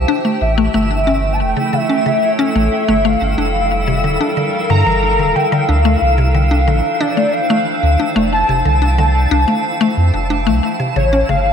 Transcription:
Already playing: synth texture E3 E6, ambient pad G4 C5 G5 A5
0.08 synth arpeggio sound D4
0.25 synth arpeggio sound A3
0.41 sub bass A1, ambient pad A3, soft synth lead E5
0.58 synth arpeggio sound A3
0.74 sub bass G1, synth arpeggio sound A3
0.83 ambient pad A4
1.07 synth arpeggio sound C#4
1.33 soft synth lead A5
1.40 sub bass E1, soft synth lead G5
1.57 synth arpeggio sound C#3, ambient pad C#5
1.73 synth arpeggio sound C#3, soft synth lead E5
1.90 synth arpeggio sound C#4
2.06 synth arpeggio sound C#3
2.39 synth arpeggio sound C#4
2.56 sub bass A1, synth arpeggio sound A3
2.72 soft synth lead E5
2.89 sub bass G1, synth arpeggio sound A3
3.05 ambient pad G3, synth arpeggio sound A3, soft synth lead F5
3.22 sub bass G1
3.38 sub bass F1, synth arpeggio sound D4
3.59 ambient pad F5
3.66 ambient pad A#4
3.88 synth arpeggio sound C3
4.04 sub bass D1, synth arpeggio sound D3
4.21 synth arpeggio sound D4
4.37 synth arpeggio sound D3
4.70 sub bass G2, synth arpeggio sound D3, soft synth lead A#5
4.86 sub bass G1, synth arpeggio sound E3
5.19 sub bass D1, synth arpeggio sound D3
5.35 synth arpeggio sound D3, soft synth lead G5
5.52 synth arpeggio sound D3
5.68 sub bass D2, synth arpeggio sound D4, ambient pad D4, soft synth lead F5
5.85 synth arpeggio sound A3
6.02 sub bass C2
6.18 synth arpeggio sound C3
6.28 ambient pad C5
6.35 synth arpeggio sound D3
6.51 synth arpeggio sound D4
6.68 sub bass A1, synth arpeggio sound D3
6.88 ambient pad F5
7.00 synth arpeggio sound D4, soft synth lead D5
7.17 synth arpeggio sound A3
7.33 soft synth lead F5
7.50 synth arpeggio sound A3
7.83 sub bass D2
8.00 synth arpeggio sound D4
8.16 sub bass F1, synth arpeggio sound A3
8.32 ambient pad F5, soft synth lead A5
8.49 sub bass F1, synth arpeggio sound C3
8.65 sub bass C2, synth arpeggio sound D3, soft synth lead A5
8.82 synth arpeggio sound D4
8.98 synth arpeggio sound D3
9.31 sub bass C2, synth arpeggio sound D4
9.48 synth arpeggio sound A3, ambient pad A5
9.81 synth arpeggio sound A3
9.97 sub bass F2
10.14 sub bass F1
10.30 synth arpeggio sound D4
10.47 sub bass C2, synth arpeggio sound A3
10.80 synth arpeggio sound C3
10.96 sub bass A1, synth arpeggio sound C#3, ambient pad A3, soft synth lead C#5
11.13 synth arpeggio sound C#4, ambient pad A4
11.29 sub bass G1, synth arpeggio sound C#3, soft synth lead F5

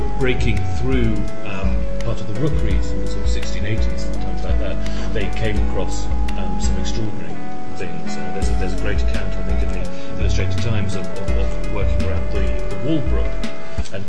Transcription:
Already playing: 808-style bass F#1, synth keys F#3 C#4 G#4 A4 E5, ambient pad F#3 E4 G#5, clean electric guitar F#3 A4, soft synth lead G#5
0.21 clean electric guitar D4, soft synth lead F#5, closed hi-hat
0.39 808-style bass F#2, clean electric guitar E4, kick
0.57 clean electric guitar A3, finger snap, closed hi-hat
0.75 808-style bass A1
0.91 808-style bass F#1, synth keys F#3 C#4 G#4 A4 C#5, clean electric guitar G#4, soft synth lead E5, kick, closed hi-hat
1.04 closed hi-hat
1.16 closed hi-hat
1.28 clean electric guitar A3, closed hi-hat
1.64 808-style bass F#1, clean electric guitar D4, soft synth lead C#5, kick
1.82 clean electric guitar E4
2.00 clean electric guitar A3, finger snap
2.34 synth keys F#3 C#4 G#4 A4 E5, clean electric guitar F#4, soft synth lead B4, closed hi-hat
2.47 closed hi-hat
2.53 808-style bass F#1, clean electric guitar G#4, kick
2.59 closed hi-hat
2.69 808-style bass G#1, clean electric guitar G#2, synth keys G#3 D4 F#4 B4 E5, ambient pad G#3 D4, kick, closed hi-hat
3.06 clean electric guitar A3, closed hi-hat
3.24 808-style bass G#1, clean electric guitar B3, kick
3.42 clean electric guitar E3, soft synth lead C#5, finger snap, closed hi-hat
3.60 808-style bass G#2
3.77 808-style bass G#1, synth keys F#3 D4 F#4 B4 E5, clean electric guitar D4, kick, closed hi-hat
3.83 synth keys G#3
3.90 closed hi-hat
4.02 closed hi-hat
4.13 clean electric guitar E3, soft synth lead F#5, closed hi-hat
4.48 808-style bass G#1, synth keys G#3 D4 F#4 B4 E5, clean electric guitar B3, soft synth lead E5, kick
4.85 clean electric guitar E3, finger snap
5.21 clean electric guitar D4, soft synth lead F#5, closed hi-hat
5.33 closed hi-hat
5.45 closed hi-hat
5.55 808-style bass G#1, clean electric guitar G#2, synth keys G3 D4 F#4 B4 F#5, ambient pad F#4, soft synth lead G#5, kick, closed hi-hat
5.61 synth keys G#3
5.92 clean electric guitar B3, closed hi-hat
6.10 808-style bass F#1, kick, cross-stick
6.28 clean electric guitar E3, finger snap, closed hi-hat
6.62 808-style bass G#1, synth keys G#3 D4 F#4 B4 C#5, clean electric guitar D4, kick, closed hi-hat
7.00 clean electric guitar E3
7.30 soft synth lead F5
7.35 clean electric guitar B3, soft synth lead F#5
7.71 clean electric guitar E3, soft synth lead F#5
8.05 synth keys G#3 D4 F#4 B4 E5, clean electric guitar D4, soft synth lead F#5
8.41 808-style bass F#1, clean electric guitar F#2 C#4, synth keys F#3 C#4 G#4 A4 E5, kick, closed hi-hat, crash
8.60 clean electric guitar A3
8.72 soft synth lead D#5
8.78 808-style bass A1, clean electric guitar C#4, soft synth lead E5, closed hi-hat
8.96 808-style bass F#1, clean electric guitar A3, kick
9.14 clean electric guitar C#4, snare, closed hi-hat
9.32 clean electric guitar A3
9.48 808-style bass F#1, synth keys F#3 C#4 G#4 A4 F#5, clean electric guitar C#4, soft synth lead E5, kick, closed hi-hat
9.61 closed hi-hat
9.67 clean electric guitar A3
9.73 closed hi-hat
9.80 soft synth lead C5
9.85 clean electric guitar F#2 C#4, soft synth lead C#5, closed hi-hat
10.03 clean electric guitar A3
10.21 808-style bass F#2, clean electric guitar C#4, soft synth lead E5, kick
10.39 clean electric guitar A3, cross-stick
10.56 clean electric guitar C#4, snare
10.74 clean electric guitar A3
10.91 synth keys F#3 C#4 G#4 A4 C#5, clean electric guitar C#4, soft synth lead E5, closed hi-hat
11.04 closed hi-hat
11.10 clean electric guitar A3, soft synth lead D5
11.16 closed hi-hat
11.27 808-style bass E1, synth keys E3 D4 F#4 G#4 E5, clean electric guitar E3 G#4, kick, closed hi-hat
11.46 clean electric guitar D4
11.64 clean electric guitar G#4, closed hi-hat
11.81 808-style bass E2, clean electric guitar D4, kick
11.99 clean electric guitar G#4, snare, closed hi-hat
12.17 808-style bass G#1, clean electric guitar D4
12.34 808-style bass E1, synth keys E3 D4 F#4 G4 D5, clean electric guitar G#4, kick, closed hi-hat
12.42 synth keys G#4
12.47 closed hi-hat
12.53 clean electric guitar D4
12.59 closed hi-hat
12.71 clean electric guitar E3 G#4, closed hi-hat
12.88 clean electric guitar D4
13.06 808-style bass E1, clean electric guitar G#4, soft synth lead E5, kick
13.24 clean electric guitar D4, cross-stick
13.42 clean electric guitar G#4, snare
13.60 clean electric guitar D4
13.77 808-style bass F#1, clean electric guitar F#2, synth keys F#3 C#4 G#4 A#4 E5, soft synth lead F#5, kick, closed hi-hat

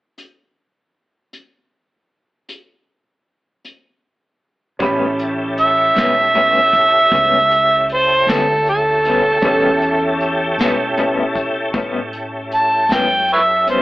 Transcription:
0.18 closed hi-hat
1.33 closed hi-hat
2.49 closed hi-hat
3.65 closed hi-hat
4.79 upright bass A1, clean electric guitar A2 G3 B3 C#4, upright piano C#4 G4 B5, tonewheel organ C#4 E4 G4 A4, kick, closed hi-hat
5.19 closed hi-hat
5.57 harmonica E5, closed hi-hat
5.95 upright bass B1, clean electric guitar G3 B3 C#4, snare, closed hi-hat
6.35 clean electric guitar A2 G3 B3 C#4, closed hi-hat
6.73 kick, closed hi-hat
7.12 upright bass C#2, clean electric guitar A2 G3 B3 C#4, kick, closed hi-hat
7.51 closed hi-hat
7.89 closed hi-hat
7.94 harmonica C5
8.27 upright bass D2, clean electric guitar G3 B3 C#4, harmonica A4, snare, closed hi-hat
8.66 harmonica A4, closed hi-hat
9.05 clean electric guitar G3 B3 C#4, closed hi-hat
9.41 upright bass E2, clean electric guitar A2 G3 B3, upright piano C#4 G4 A4, tonewheel organ C#4 E4 G4 A4, kick, closed hi-hat
9.46 clean electric guitar C#4
9.82 closed hi-hat
10.20 closed hi-hat
10.58 upright bass B2, clean electric guitar B3 C#4, snare, closed hi-hat
10.62 clean electric guitar G3
10.97 clean electric guitar A2 G3 B3 C#4, closed hi-hat
11.35 kick, closed hi-hat
11.74 clean electric guitar A2 G3 B3 C#4, upright bass A2, kick, closed hi-hat
12.13 closed hi-hat
12.52 harmonica A5, closed hi-hat
12.89 upright bass F#2, clean electric guitar G3 B3 C#4, harmonica G5, snare, closed hi-hat
13.28 closed hi-hat
13.33 harmonica B4 C#5 E5
13.67 clean electric guitar G3 B3 C#4, harmonica C5, closed hi-hat

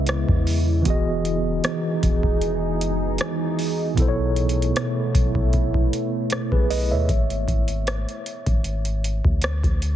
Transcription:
Already playing: 808-style bass C#2, tine electric piano C#3 G#3 E4 B4 D#5, ambient pad C#3 B3 E4
0.07 cross-stick, closed hi-hat
0.29 808-style bass E2, kick
0.47 open hi-hat
0.82 808-style bass E1, tine electric piano E3 B3 F#4, ambient pad E3 D#4 G#4, kick, closed hi-hat
0.88 tine electric piano G#4 D#5
1.25 closed hi-hat
1.64 cross-stick, closed hi-hat
2.03 808-style bass E1, kick, closed hi-hat
2.23 kick
2.42 closed hi-hat
2.81 808-style bass F#1, closed hi-hat
3.18 cross-stick, closed hi-hat
3.59 open hi-hat
3.94 808-style bass B1, tine electric piano B2 B3 E4, ambient pad A3 B3 E4, kick, closed hi-hat
4.00 tine electric piano A4 C5
4.08 tine electric piano C#5
4.36 closed hi-hat
4.49 closed hi-hat
4.62 closed hi-hat
4.76 cross-stick, closed hi-hat
5.15 808-style bass B1, kick, closed hi-hat
5.35 kick
5.53 kick, closed hi-hat
5.74 kick
5.93 closed hi-hat
6.30 cross-stick, closed hi-hat
6.52 808-style bass B1, tine electric piano G#4 B4, kick
6.70 tine electric piano B4 D#5, open hi-hat
6.91 808-style bass D#2, tine electric piano C#5 E5
7.09 808-style bass G#1, kick, closed hi-hat
7.30 closed hi-hat
7.48 808-style bass G#1, kick, closed hi-hat
7.68 closed hi-hat
7.87 cross-stick, closed hi-hat
8.09 closed hi-hat
8.26 closed hi-hat
8.46 808-style bass G#1, kick, closed hi-hat
8.64 closed hi-hat
8.85 closed hi-hat
9.04 closed hi-hat
9.25 808-style bass D2, kick
9.42 cross-stick, closed hi-hat
9.64 808-style bass D2, kick, closed hi-hat
9.82 closed hi-hat

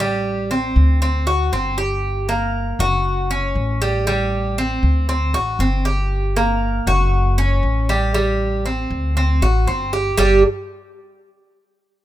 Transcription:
Already playing: upright bass A1
0.00 cuban tres G3
0.51 cuban tres C4
0.76 upright bass D2
1.02 cuban tres C4
1.27 cuban tres F#4
1.52 upright bass G1, cuban tres C4
1.78 cuban tres G4
2.29 cuban tres A#3
2.79 upright bass F#1, cuban tres F#4
3.31 cuban tres C#4
3.55 upright bass A1
3.82 cuban tres G3
4.07 cuban tres G3
4.58 cuban tres C4
4.83 upright bass D2
5.09 cuban tres C4
5.34 upright bass A1, cuban tres F#4
5.59 upright bass G1, cuban tres C4
5.85 cuban tres G4
6.37 cuban tres A#3
6.87 upright bass F#1, cuban tres F#4
7.38 cuban tres C#4
7.63 upright bass A1
7.89 cuban tres G3
8.14 cuban tres G3
8.66 cuban tres C4
8.91 upright bass D2
9.17 cuban tres C4
9.41 upright bass A1, cuban tres F#4
9.67 upright bass G1, cuban tres C4
9.93 cuban tres G4
10.17 upright bass G1, cuban tres G3 D4 G4

